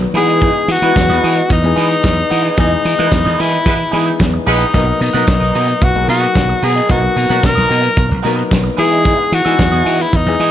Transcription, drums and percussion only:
0.15 open hi-hat, tambourine
0.29 closed hi-hat
0.41 kick, closed hi-hat
0.68 open hi-hat, tambourine
0.83 closed hi-hat
0.96 kick, snare, closed hi-hat, tambourine
1.24 open hi-hat, tambourine
1.37 closed hi-hat
1.50 kick, closed hi-hat, tambourine
1.77 open hi-hat, tambourine
1.91 closed hi-hat
2.03 kick, snare, closed hi-hat, tambourine
2.30 open hi-hat, tambourine
2.45 closed hi-hat
2.57 kick, closed hi-hat, tambourine
2.85 open hi-hat, tambourine
2.99 closed hi-hat
3.11 kick, snare, closed hi-hat, tambourine
3.40 open hi-hat, tambourine
3.52 closed hi-hat
3.66 kick, closed hi-hat, tambourine
3.93 open hi-hat
4.08 closed hi-hat
4.20 kick, snare, closed hi-hat, tambourine
4.47 open hi-hat, tambourine
4.62 closed hi-hat
4.74 kick, closed hi-hat, tambourine
5.01 open hi-hat, tambourine
5.15 closed hi-hat
5.27 kick, snare, closed hi-hat, tambourine
5.55 open hi-hat, tambourine
5.69 closed hi-hat
5.82 kick, closed hi-hat, tambourine
6.08 open hi-hat, tambourine
6.23 closed hi-hat
6.35 kick, snare, closed hi-hat, tambourine
6.62 open hi-hat, tambourine
6.77 closed hi-hat
6.89 kick, closed hi-hat, tambourine
7.16 open hi-hat, tambourine
7.31 closed hi-hat
7.43 kick, snare, closed hi-hat, tambourine
7.71 open hi-hat, tambourine
7.84 closed hi-hat
7.97 kick, closed hi-hat, tambourine
8.24 open hi-hat, tambourine
8.39 closed hi-hat
8.51 kick, snare, closed hi-hat, tambourine
8.78 open hi-hat, tambourine
8.93 closed hi-hat
9.05 kick, closed hi-hat, tambourine
9.32 open hi-hat, tambourine
9.46 closed hi-hat
9.59 kick, snare, closed hi-hat, tambourine
9.86 open hi-hat, tambourine
10.00 closed hi-hat
10.13 kick, closed hi-hat, tambourine
10.40 open hi-hat

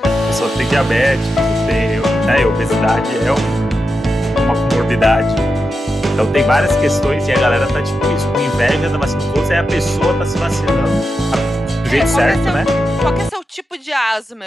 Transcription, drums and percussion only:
0.05 kick, crash
0.22 open hi-hat
0.38 hi-hat pedal, open hi-hat
0.55 hi-hat pedal, open hi-hat
0.71 snare, clap, hi-hat pedal, open hi-hat
0.88 hi-hat pedal
1.05 hi-hat pedal, open hi-hat
1.21 open hi-hat
1.38 kick, hi-hat pedal, open hi-hat
1.55 hi-hat pedal
1.71 kick, hi-hat pedal, open hi-hat
1.88 open hi-hat
2.05 snare, clap, hi-hat pedal, open hi-hat
2.21 hi-hat pedal
2.38 kick, hi-hat pedal, open hi-hat
2.55 open hi-hat
2.71 hi-hat pedal, open hi-hat
2.87 hi-hat pedal
3.04 hi-hat pedal, open hi-hat
3.21 open hi-hat
3.37 snare, clap, hi-hat pedal, open hi-hat
3.54 hi-hat pedal
3.71 kick, hi-hat pedal, open hi-hat
3.88 open hi-hat
4.04 kick, hi-hat pedal, open hi-hat
4.21 snare, hi-hat pedal, open hi-hat
4.37 kick, hi-hat pedal, open hi-hat
4.54 hi-hat pedal, open hi-hat
4.71 snare, clap, hi-hat pedal, open hi-hat
4.88 hi-hat pedal
5.04 kick, hi-hat pedal, open hi-hat
5.21 open hi-hat
5.37 kick, hi-hat pedal, open hi-hat
5.55 hi-hat pedal
5.71 hi-hat pedal, open hi-hat
5.88 open hi-hat
6.04 snare, clap, hi-hat pedal, open hi-hat
6.21 hi-hat pedal
6.38 hi-hat pedal, open hi-hat
6.54 open hi-hat
6.70 kick, hi-hat pedal, open hi-hat
6.87 hi-hat pedal
7.03 kick, hi-hat pedal, open hi-hat
7.20 open hi-hat
7.36 snare, clap, hi-hat pedal, open hi-hat
7.53 hi-hat pedal, open hi-hat
7.69 kick, hi-hat pedal, open hi-hat
7.86 hi-hat pedal, open hi-hat
8.03 hi-hat pedal, open hi-hat
8.20 hi-hat pedal
8.36 hi-hat pedal, open hi-hat
8.54 open hi-hat
8.69 snare, clap, hi-hat pedal, open hi-hat
8.86 hi-hat pedal, open hi-hat
9.03 kick, hi-hat pedal, open hi-hat
9.19 hi-hat pedal, open hi-hat
9.36 kick, snare
9.69 snare
9.86 snare
10.02 snare
10.35 snare
10.52 snare
10.68 kick, hi-hat pedal, open hi-hat
10.85 hi-hat pedal, open hi-hat
11.02 hi-hat pedal, open hi-hat
11.18 hi-hat pedal, open hi-hat
11.34 snare, clap, hi-hat pedal, open hi-hat
11.52 hi-hat pedal
11.68 hi-hat pedal, open hi-hat
11.85 open hi-hat
12.01 kick, hi-hat pedal, open hi-hat
12.18 hi-hat pedal
12.35 kick, hi-hat pedal, open hi-hat
12.52 open hi-hat
12.68 snare, clap, hi-hat pedal, open hi-hat
12.85 hi-hat pedal, open hi-hat
13.01 kick, hi-hat pedal, open hi-hat
13.18 hi-hat pedal, open hi-hat

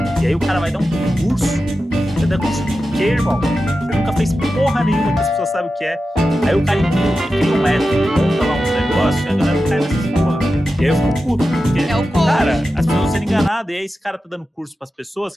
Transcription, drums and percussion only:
0.05 snare, closed hi-hat
0.16 kick, snare, closed hi-hat, shekere
0.30 kick, closed hi-hat
0.41 snare, closed hi-hat, high conga, claves, shekere
0.55 snare, closed hi-hat
0.66 closed hi-hat, claves, shekere
0.80 snare, closed hi-hat
0.92 kick, open hi-hat, high conga, low conga, shekere
1.05 snare, closed hi-hat
1.17 kick, closed hi-hat, claves, shekere
1.30 kick, high conga
1.42 kick, snare, closed hi-hat, shekere
1.56 claves
1.66 closed hi-hat, low conga, shekere
1.79 high conga
1.91 open hi-hat, low conga, claves, shekere
2.07 snare, closed hi-hat
2.17 kick, snare, closed hi-hat, shekere
2.31 kick, closed hi-hat
2.42 snare, closed hi-hat, high conga, claves, shekere
2.57 snare
2.67 snare, closed hi-hat, claves, shekere
2.82 snare
2.93 snare, open hi-hat, high conga, low conga, shekere
3.07 closed hi-hat
3.17 kick, closed hi-hat, high conga, claves, shekere
3.30 kick, high conga
3.42 kick, snare, closed hi-hat, low conga, shekere
3.56 snare, claves
3.68 closed hi-hat, shekere
3.81 closed hi-hat, high conga
3.92 closed hi-hat, low conga, claves, shekere
4.06 closed hi-hat
4.16 kick, closed hi-hat, shekere
4.30 kick, closed hi-hat
4.42 snare, closed hi-hat, high conga, claves, shekere
4.55 closed hi-hat, high conga
4.67 closed hi-hat, claves, shekere
4.81 closed hi-hat
4.92 kick, open hi-hat, high conga, low conga, shekere
5.06 closed hi-hat
5.17 kick, crash
6.17 kick, closed hi-hat, shekere
6.30 snare, closed hi-hat, high conga
6.42 snare, closed hi-hat, high conga, claves, shekere
6.55 kick
6.67 closed hi-hat, claves, shekere
6.80 kick, high conga
6.91 open hi-hat, low conga, shekere
7.04 kick, snare, closed hi-hat, high conga
7.16 snare, closed hi-hat, claves, shekere
7.30 closed hi-hat, high conga
7.41 snare, closed hi-hat, high conga, low conga, shekere
7.54 closed hi-hat, claves
7.66 closed hi-hat, high conga, shekere
7.79 snare, closed hi-hat
7.91 closed hi-hat, low conga, claves, shekere
8.04 closed hi-hat, high conga
8.16 kick, closed hi-hat, low conga, shekere
8.30 snare, closed hi-hat
8.41 kick, snare, closed hi-hat, high conga, claves, shekere
8.54 kick, closed hi-hat
8.65 snare, closed hi-hat, claves, shekere
8.79 kick, high conga
8.91 open hi-hat, low conga, shekere
9.04 kick, closed hi-hat, high conga
9.16 closed hi-hat, claves, shekere
9.30 closed hi-hat
9.41 snare, closed hi-hat, high conga, low conga, shekere
9.54 snare, closed hi-hat, claves
9.66 closed hi-hat, high conga, shekere
9.80 snare, closed hi-hat
9.91 kick, snare, open hi-hat, low conga, claves, shekere
10.04 closed hi-hat, high conga
10.15 kick, closed hi-hat, low conga, shekere
10.29 closed hi-hat, high conga
10.41 snare, closed hi-hat, high conga, claves, shekere
10.54 kick
10.66 snare, closed hi-hat, claves, shekere
10.79 kick, high conga
10.90 open hi-hat, low conga, shekere
11.04 kick, closed hi-hat, high conga
11.16 closed hi-hat, claves, shekere
11.28 closed hi-hat, high conga
11.39 snare, closed hi-hat, high conga, low conga, shekere
11.53 snare, closed hi-hat, claves
11.64 closed hi-hat, high conga, shekere
11.78 snare, closed hi-hat
11.89 closed hi-hat, low conga, claves, shekere
12.03 closed hi-hat
12.15 kick, closed hi-hat, shekere
12.28 snare, closed hi-hat
12.40 kick, snare, closed hi-hat, high conga, claves, shekere
12.52 kick, snare, closed hi-hat
12.65 closed hi-hat, claves, shekere
12.77 kick, high conga
12.89 open hi-hat, low conga, shekere
13.02 kick, closed hi-hat, high conga
13.13 closed hi-hat, claves, shekere
13.26 snare, closed hi-hat, high conga
13.38 snare, closed hi-hat, high conga, low conga, shekere

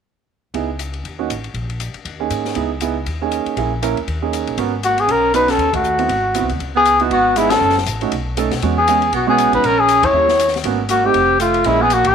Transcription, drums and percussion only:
0.54 ride
0.79 hi-hat pedal, ride
0.94 ride
1.05 ride
1.30 hi-hat pedal, ride
1.44 ride
1.54 ride
1.70 ride
1.80 hi-hat pedal, ride
1.94 ride
2.05 ride
2.30 hi-hat pedal, ride
2.45 snare
2.55 ride
2.80 hi-hat pedal, ride
3.06 ride
3.32 hi-hat pedal, ride
3.46 ride
3.57 ride
3.83 hi-hat pedal, ride
3.97 ride
4.08 ride
4.33 hi-hat pedal, ride
4.47 ride
4.58 ride
4.83 hi-hat pedal, ride
4.98 ride
5.09 ride
5.34 hi-hat pedal, ride
5.48 snare, ride
5.59 ride
5.73 kick, ride
5.84 hi-hat pedal
5.99 ride
6.09 ride
6.35 hi-hat pedal, ride
6.49 ride
6.60 ride
6.85 hi-hat pedal, ride
7.00 ride
7.11 ride
7.36 hi-hat pedal, ride
7.50 snare, ride
7.70 snare
7.78 snare
7.86 hi-hat pedal, ride
8.01 ride
8.12 ride
8.37 hi-hat pedal, ride
8.51 snare, ride
8.62 ride
8.88 hi-hat pedal, ride
9.02 ride
9.13 ride
9.38 hi-hat pedal, ride
9.53 ride
9.64 ride
9.88 hi-hat pedal, ride
10.03 kick, ride
10.29 snare
10.39 hi-hat pedal, ride
10.48 snare
10.54 snare, ride
10.64 ride
10.89 hi-hat pedal, ride
11.14 ride
11.40 hi-hat pedal, ride
11.54 ride
11.64 ride
11.90 hi-hat pedal, ride
12.04 kick, ride

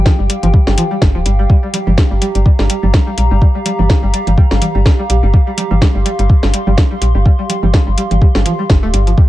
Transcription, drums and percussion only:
0.06 kick, snare
0.30 closed hi-hat
0.43 closed hi-hat, low conga
0.54 kick
0.67 snare
0.78 closed hi-hat, low conga
1.02 kick, snare
1.26 closed hi-hat
1.50 kick
1.74 closed hi-hat, high conga
1.87 low conga
1.98 kick, snare, high conga
2.11 high conga
2.22 closed hi-hat
2.35 closed hi-hat
2.46 kick
2.59 snare
2.70 closed hi-hat
2.83 high conga
2.94 kick, snare
3.18 closed hi-hat
3.42 kick
3.66 closed hi-hat, high conga
3.79 low conga
3.90 kick, snare, high conga
4.14 closed hi-hat
4.27 closed hi-hat, low conga
4.38 kick
4.51 snare
4.62 closed hi-hat, low conga
4.86 kick, snare
5.10 closed hi-hat
5.34 kick
5.58 closed hi-hat, high conga
5.71 low conga
5.82 kick, snare, high conga
5.95 high conga
6.06 closed hi-hat
6.19 closed hi-hat
6.30 kick
6.43 snare
6.54 closed hi-hat
6.67 high conga
6.78 kick, snare
7.02 closed hi-hat
7.26 kick
7.50 closed hi-hat, high conga
7.63 low conga
7.74 kick, snare
7.87 high conga
7.98 closed hi-hat
8.11 closed hi-hat, low conga
8.22 kick
8.35 snare
8.46 closed hi-hat, low conga
8.70 kick, snare
8.94 closed hi-hat
9.07 closed hi-hat
9.18 kick

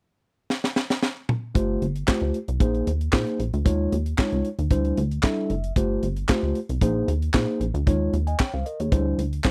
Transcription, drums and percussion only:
0.50 snare
0.64 snare
0.76 snare
0.90 snare
1.03 snare
1.29 mid tom
1.55 kick, closed hi-hat
1.82 closed hi-hat
1.96 closed hi-hat
2.08 kick, snare, clap
2.34 closed hi-hat
2.48 closed hi-hat
2.60 kick, closed hi-hat
2.75 closed hi-hat
2.87 closed hi-hat
3.01 closed hi-hat
3.12 kick, snare, clap
3.27 closed hi-hat
3.40 closed hi-hat
3.54 closed hi-hat
3.66 kick, closed hi-hat
3.92 closed hi-hat
4.06 closed hi-hat
4.18 kick, snare, clap
4.32 closed hi-hat
4.45 closed hi-hat
4.59 closed hi-hat
4.71 kick, closed hi-hat
4.85 closed hi-hat
4.97 closed hi-hat
5.11 closed hi-hat
5.23 kick, snare, clap
5.50 closed hi-hat
5.64 closed hi-hat
5.76 kick, closed hi-hat
6.03 closed hi-hat
6.17 closed hi-hat
6.29 kick, snare, clap
6.55 closed hi-hat
6.69 closed hi-hat
6.81 kick, closed hi-hat
7.08 closed hi-hat
7.22 closed hi-hat
7.34 kick, snare, clap
7.61 closed hi-hat
7.75 closed hi-hat
7.87 kick, closed hi-hat
8.14 closed hi-hat
8.27 closed hi-hat
8.39 kick, snare, clap
8.66 closed hi-hat
8.80 closed hi-hat
8.92 kick, closed hi-hat
9.19 closed hi-hat
9.33 closed hi-hat
9.44 kick, snare, clap

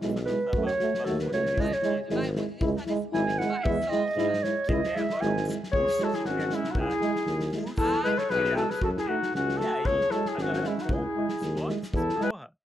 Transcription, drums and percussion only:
0.01 snare
0.16 snare
0.27 snare
0.53 kick
0.67 snare
0.80 snare
0.94 snare
1.06 snare
1.19 snare
1.32 snare
1.46 snare
1.58 kick
1.72 snare
1.83 snare
2.10 snare
2.23 snare
2.36 snare
2.61 kick
2.77 snare
2.87 snare
3.14 snare
3.28 snare
3.41 snare
3.66 kick
3.81 snare
3.92 snare
4.18 snare
4.33 snare
4.44 snare
4.69 kick
4.84 snare
4.96 snare
5.10 snare
5.22 snare
5.37 snare
5.49 snare
5.64 snare
5.73 kick
5.88 snare
5.99 snare
6.13 snare
6.25 snare
6.39 snare
6.50 snare
6.64 snare
6.75 kick
6.89 snare
7.01 snare
7.16 snare
7.26 snare
7.40 snare
7.52 snare
7.65 snare
7.78 kick
7.92 snare
8.04 snare
8.18 snare
8.30 snare
8.45 snare
8.56 snare
8.70 snare
8.82 kick
8.97 snare
9.23 snare
9.35 snare
9.49 snare
9.60 snare
9.85 kick
10.01 snare
10.11 snare
10.25 snare
10.38 snare
10.53 snare
10.64 snare
10.78 snare
10.89 kick
11.29 snare
11.42 snare
11.56 snare
11.69 snare
11.83 snare
11.94 kick
12.09 snare
12.21 snare

